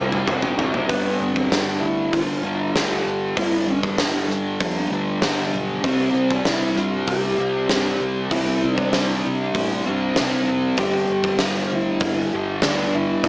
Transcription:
0.00 0.21 C2 medium
0.00 0.27 C3 medium
0.00 0.29 G3 medium
0.00 0.30 C4 medium
0.12 mid tom medium
0.27 0.52 C2 medium
0.27 0.57 C3 medium
0.27 0.58 G3 loud
0.27 0.60 C4 loud
0.27 mid tom loud
0.42 floor tom medium
0.58 0.82 F#1 medium
0.58 0.88 C3 medium
0.58 0.76 G3 medium
0.58 0.73 C4 medium
0.58 floor tom loud
0.74 0.90 G3 medium
0.74 0.88 C4 medium
0.74 floor tom medium
0.89 1.17 G1 medium
0.89 2.42 G2 medium
0.89 2.43 D3 medium
0.89 2.42 G3 loud
0.89 1.22 B3 medium
0.89 kick loud
0.89 open hi-hat soft
1.19 1.48 G1 medium
1.19 1.52 C4 medium
1.36 kick medium
1.50 1.79 G1 medium
1.50 1.83 D4 medium
1.50 snare loud
1.50 open hi-hat medium
1.80 2.10 D2 medium
1.80 2.14 E4 loud
2.12 2.41 G1 medium
2.12 3.39 F4 loud
2.12 kick loud
2.12 open hi-hat medium
2.43 2.71 G1 medium
2.43 2.72 G2 medium
2.43 2.74 D3 medium
2.43 2.77 G3 medium
2.73 3.03 D2 medium
2.73 3.35 G2 medium
2.73 3.36 D3 medium
2.73 3.39 G3 medium
2.73 snare loud
2.73 open hi-hat medium
3.05 3.33 G1 medium
3.36 3.65 G1 medium
3.36 4.90 G2 loud
3.36 4.91 D3 medium
3.36 4.90 G3 loud
3.36 3.70 E4 medium
3.36 kick loud
3.36 open hi-hat medium
3.67 3.95 G2 medium
3.67 5.51 D4 medium
3.83 kick medium
3.98 4.26 G1 medium
3.98 snare loud
3.98 open hi-hat medium
4.28 4.57 G2 medium
4.28 snare soft
4.60 4.88 F2 medium
4.60 kick loud
4.60 open hi-hat medium
4.90 5.19 D2 medium
4.90 5.20 G2 medium
4.90 5.22 D3 medium
4.90 5.24 G3 medium
5.21 5.49 G1 medium
5.21 5.82 G2 medium
5.21 5.82 D3 medium
5.21 5.84 G3 medium
5.21 snare loud
5.21 open hi-hat medium
5.53 5.81 B1 medium
5.82 6.12 C2 loud
5.82 7.36 C3 medium
5.82 7.39 G3 medium
5.82 6.48 C4 medium
5.82 7.37 C4 loud
5.82 kick loud
5.82 open hi-hat medium
6.14 6.42 C2 medium
6.30 kick medium
6.45 6.73 C2 medium
6.45 6.78 E4 loud
6.45 snare loud
6.45 open hi-hat medium
6.76 7.04 G2 medium
6.76 7.09 F4 loud
6.76 snare soft
7.07 7.35 C2 medium
7.07 8.35 G4 loud
7.07 kick loud
7.07 open hi-hat medium
7.38 7.66 C2 medium
7.38 7.67 C3 medium
7.38 7.70 G3 medium
7.38 7.68 C4 medium
7.68 7.97 G2 medium
7.68 8.29 C3 medium
7.68 8.32 G3 medium
7.68 8.31 C4 medium
7.68 snare loud
7.68 open hi-hat medium
8.00 8.28 C2 medium
8.30 8.59 C2 medium
8.30 9.83 C3 medium
8.30 9.88 G3 medium
8.30 9.85 C4 loud
8.30 8.63 E4 loud
8.30 kick loud
8.30 open hi-hat medium
8.63 8.91 C3 medium
8.63 10.44 D4 medium
8.78 kick medium
8.93 9.21 C2 medium
8.93 snare loud
8.93 open hi-hat medium
9.26 9.52 C3 medium
9.55 9.82 A2 loud
9.55 kick loud
9.55 open hi-hat medium
9.86 10.14 G2 medium
9.86 10.16 C3 medium
9.86 10.18 G3 medium
9.86 10.15 C4 medium
10.16 10.46 C2 medium
10.16 10.77 C3 medium
10.16 10.80 G3 medium
10.16 10.78 C4 medium
10.16 snare loud
10.16 open hi-hat medium
10.48 10.75 F1 medium
10.77 11.05 G1 medium
10.77 12.30 G2 loud
10.77 12.31 D3 medium
10.77 12.31 G3 loud
10.77 11.43 G4 loud
10.77 kick loud
10.77 open hi-hat medium
11.10 11.37 G1 medium
11.24 kick medium
11.39 11.68 G1 loud
11.39 snare loud
11.39 open hi-hat medium
11.43 11.73 F4 medium
11.71 11.98 D2 medium
11.71 12.31 E4 medium
12.00 12.28 G1 medium
12.00 kick loud
12.00 open hi-hat soft
12.32 12.60 G1 medium
12.32 12.61 G2 medium
12.32 12.63 D3 medium
12.32 12.61 G3 medium
12.62 12.90 D2 medium
12.62 13.23 G2 medium
12.62 13.24 D3 medium
12.62 12.95 D4 medium
12.62 snare loud
12.62 open hi-hat medium
12.66 13.25 G3 medium
12.95 13.22 G1 medium
12.95 13.26 E4 medium
13.24 13.28 G1 medium
13.24 13.28 G2 medium
13.24 13.28 F4 medium
13.24 kick loud
13.24 open hi-hat medium

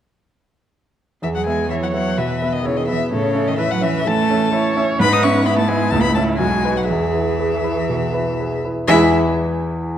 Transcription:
1.22 2.15 E2 soft
1.22 1.28 E3 soft
1.22 1.67 G#4 soft
1.22 1.28 E5 medium
1.35 1.45 F#3 soft
1.35 1.47 F#5 soft
1.46 1.69 G#3 soft
1.46 1.68 B3 soft
1.46 1.68 E5 soft
1.46 1.70 G#5 medium
1.70 1.83 E3 soft
1.70 1.92 E4 soft
1.70 2.20 C#5 soft
1.70 1.75 E5 soft
1.70 1.92 E5 soft
1.81 1.92 F#3 soft
1.81 1.88 F#5 soft
1.93 2.19 F#3 soft
1.93 2.16 B3 soft
1.93 2.16 E5 soft
1.93 2.20 F#5 medium
2.17 2.56 B2 soft
2.17 2.55 E3 soft
2.17 2.65 B4 soft
2.17 2.54 E5 medium
2.42 2.63 B3 soft
2.42 2.63 E5 soft
2.53 2.67 D#3 soft
2.53 2.67 D#5 medium
2.64 2.79 C#3 soft
2.64 2.85 E4 soft
2.64 3.11 G#4 medium
2.64 2.78 C#5 medium
2.64 2.86 E5 soft
2.77 2.89 D#3 soft
2.77 2.88 D#5 medium
2.88 2.98 E3 medium
2.88 3.09 B3 soft
2.88 3.11 E5 medium
2.88 3.09 E5 soft
3.11 4.05 A2 soft
3.11 3.50 C#3 medium
3.11 3.60 A4 medium
3.11 3.49 C#5 medium
3.34 3.56 C#4 soft
3.34 3.56 E5 soft
3.48 3.60 D#3 soft
3.48 3.58 D#5 medium
3.57 3.70 E3 medium
3.57 3.80 E4 soft
3.57 4.07 B4 medium
3.57 3.80 E5 soft
3.57 3.73 E5 medium
3.71 3.84 F#3 medium
3.71 3.84 F#5 medium
3.81 4.07 E3 medium
3.81 4.04 C#4 soft
3.81 4.04 E5 soft
3.81 4.09 E5 medium
4.07 4.45 E3 soft
4.07 4.77 A3 medium
4.07 4.53 A4 medium
4.07 4.78 A5 medium
4.30 4.52 C#4 soft
4.30 4.51 E5 medium
4.52 4.74 E4 soft
4.52 5.01 C#5 medium
4.52 4.75 E5 medium
4.76 4.98 C#4 medium
4.76 4.98 E5 medium
4.99 5.89 G#2 medium
4.99 5.10 B3 medium
4.99 5.46 B4 medium
4.99 5.14 B5 loud
5.11 5.25 D#4 medium
5.11 5.25 D#6 medium
5.22 5.43 B3 soft
5.22 5.48 C#4 medium
5.22 5.44 E5 medium
5.22 5.48 C#6 medium
5.46 5.59 B3 medium
5.46 5.67 E4 medium
5.46 6.40 E4 medium
5.46 5.67 E5 medium
5.46 5.58 B5 medium
5.57 5.70 A3 medium
5.57 5.70 A5 medium
5.68 5.91 G#3 medium
5.68 5.90 B3 soft
5.68 5.90 E5 medium
5.68 5.92 G#5 medium
5.90 6.38 C#2 medium
5.90 6.03 A3 medium
5.90 6.02 A5 loud
6.02 6.13 B3 medium
6.02 6.14 B5 medium
6.13 6.39 A3 medium
6.13 6.38 C#4 soft
6.13 6.38 E5 medium
6.13 6.23 A5 medium
6.38 6.88 B1 medium
6.38 6.77 G#3 medium
6.38 6.89 F#4 medium
6.38 6.79 G#5 medium
6.64 6.87 D#4 soft
6.64 6.87 B4 soft
6.76 6.91 F#3 medium
6.76 6.87 F#5 medium
6.88 7.86 E2 medium
6.88 8.64 E3 medium
6.88 8.61 G#4 medium
6.88 8.60 E5 medium
7.14 7.37 E4 soft
7.14 7.37 B4 soft
7.39 7.62 G#4 soft
7.39 7.62 B4 soft
7.64 7.86 E4 soft
7.64 7.87 B4 soft
7.89 8.29 B2 soft
8.13 8.36 E4 soft
8.13 8.37 B4 soft
8.40 8.62 G#4 soft
8.40 8.63 B4 soft
8.65 8.87 E4 soft
8.65 8.87 B4 soft
8.88 9.16 E2 medium
8.88 9.16 E3 medium
8.88 9.16 G#3 medium
8.88 9.15 E4 medium
8.88 9.16 E4 medium
8.88 9.16 G#4 medium
8.88 9.16 B4 medium
8.88 9.15 E5 medium
8.88 9.16 G#5 medium

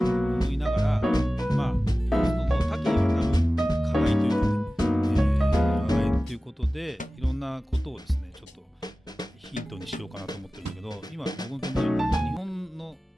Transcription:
0.00 0.40 B1 medium
0.00 0.39 F#3 medium
0.00 0.39 A#3 medium
0.00 0.40 B3 medium
0.00 0.40 F#4 medium
0.00 brush sweep soft
0.00 kick soft
0.00 snare soft
0.40 0.76 A#1 medium
0.40 kick soft
0.40 snare medium
0.40 hi-hat pedal medium
0.65 0.99 D#5 medium
0.76 0.99 G#1 medium
0.76 brush sweep medium
0.76 kick soft
0.76 snare soft
1.01 1.13 F#3 medium
1.01 1.14 A#3 medium
1.01 1.14 B3 medium
1.01 1.14 D#4 medium
1.01 1.37 C#5 medium
1.01 muted upright bass stroke soft
1.13 1.49 B1 medium
1.13 kick soft
1.13 snare medium
1.13 hi-hat pedal medium
1.37 1.73 B4 medium
1.37 snare soft
1.50 1.62 C#2 medium
1.50 brush sweep soft
1.50 kick soft
1.50 snare soft
1.62 1.73 B1 medium
1.74 1.86 G#1 medium
1.86 2.22 A#1 medium
1.86 kick soft
1.86 snare medium
1.86 hi-hat pedal medium
2.12 2.23 F3 medium
2.12 2.23 G#3 medium
2.12 2.23 B3 medium
2.12 2.23 D#4 medium
2.12 2.46 E5 loud
2.23 2.59 B1 medium
2.23 brush sweep soft
2.23 kick soft
2.23 snare soft
2.48 2.84 C#5 medium
2.48 kick medium
2.60 2.95 D#2 medium
2.60 kick soft
2.60 snare medium
2.60 hi-hat pedal medium
2.73 snare soft
2.84 3.32 G#3 medium
2.84 3.32 A#3 medium
2.84 3.32 C#4 medium
2.84 3.32 E4 medium
2.84 3.20 A#4 medium
2.84 snare soft
2.96 3.09 F#2 medium
2.96 brush sweep soft
2.96 kick soft
2.96 snare soft
3.08 3.21 E2 medium
3.08 snare soft
3.20 3.32 C#2 medium
3.20 snare soft
3.33 3.69 E2 medium
3.33 snare medium
3.33 hi-hat pedal medium
3.57 3.92 D#5 loud
3.57 snare soft
3.69 4.05 D#2 medium
3.69 brush sweep medium
3.69 kick soft
3.69 snare medium
3.94 4.41 G3 medium
3.94 4.41 A#3 medium
3.94 4.41 C#4 medium
3.94 4.41 D#4 medium
3.94 4.28 C#5 medium
4.06 4.41 G2 medium
4.06 kick soft
4.06 snare medium
4.06 hi-hat pedal medium
4.18 snare soft
4.29 4.65 B4 medium
4.29 snare soft
4.42 4.65 G#2 medium
4.42 brush sweep medium
4.42 kick soft
4.42 snare soft
4.67 muted upright bass stroke soft
4.78 5.15 F#2 medium
4.78 5.16 F#3 medium
4.78 5.16 A#3 medium
4.78 5.16 B3 medium
4.78 5.16 D#4 medium
4.78 kick soft
4.78 snare medium
4.78 hi-hat pedal medium
5.03 snare soft
5.15 5.51 C#2 medium
5.15 5.41 C#5 medium
5.15 brush sweep medium
5.15 kick soft
5.15 snare medium
5.40 5.86 D#5 medium
5.52 5.88 D#2 medium
5.52 5.75 F3 medium
5.52 5.75 G#3 medium
5.52 5.75 B3 medium
5.52 5.75 F4 medium
5.52 kick soft
5.52 snare medium
5.52 hi-hat pedal medium
5.89 6.12 F#1 medium
5.89 6.13 E3 medium
5.89 6.14 G#3 medium
5.89 6.14 A#3 medium
5.89 6.14 C#4 medium
5.89 snare loud
6.13 kick medium
6.26 hi-hat pedal medium
6.63 kick medium
6.87 snare soft
7.00 hi-hat pedal medium
7.00 high tom loud
7.23 kick medium
7.73 kick medium
7.73 hi-hat pedal medium
7.97 snare medium
8.09 kick medium
8.34 snare soft
8.46 hi-hat pedal medium
8.82 snare loud
9.06 snare soft
9.19 snare loud
9.19 hi-hat pedal medium
9.43 snare soft
9.56 high tom loud
9.80 snare soft
9.92 hi-hat pedal medium
9.92 high tom loud
10.16 snare medium
10.28 snare medium
10.53 snare soft
10.65 floor tom loud
10.65 hi-hat pedal medium
10.90 snare medium
11.02 snare medium
11.25 snare medium
11.38 snare loud
11.38 hi-hat pedal medium
11.63 snare loud
11.75 12.10 B1 medium
11.75 11.97 F#3 medium
11.75 11.97 A3 medium
11.75 11.97 C#4 medium
11.75 11.98 D#4 medium
11.75 brush sweep soft
11.75 kick soft
11.75 snare soft
11.99 12.11 A5 loud
12.11 12.37 D#2 medium
12.11 12.36 G#5 medium
12.11 snare medium
12.11 hi-hat pedal medium

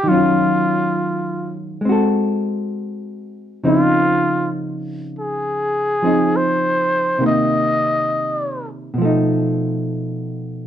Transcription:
0.04 1.83 D#3 soft
0.04 1.81 F#3 medium
0.08 1.85 C#4 soft
0.08 1.56 F4 medium
0.14 1.88 F4 medium
1.81 3.62 G#3 soft
1.85 3.64 C4 soft
1.85 3.65 F#4 medium
1.92 3.67 A4 medium
3.64 7.18 C#3 soft
3.64 6.01 F3 soft
3.64 6.03 C4 soft
3.64 6.04 D#4 soft
3.69 4.51 F4 medium
5.19 6.38 G#4 medium
6.02 7.19 F3 soft
6.02 7.20 C4 soft
6.02 7.21 D#4 soft
6.36 7.22 C5 medium
7.18 8.93 C3 soft
7.18 8.97 D#3 soft
7.18 8.97 A#3 soft
7.26 8.67 D#5 medium
8.94 10.67 B2 soft
8.98 10.67 F3 soft
8.98 10.67 A3 medium
9.05 10.67 D#4 soft

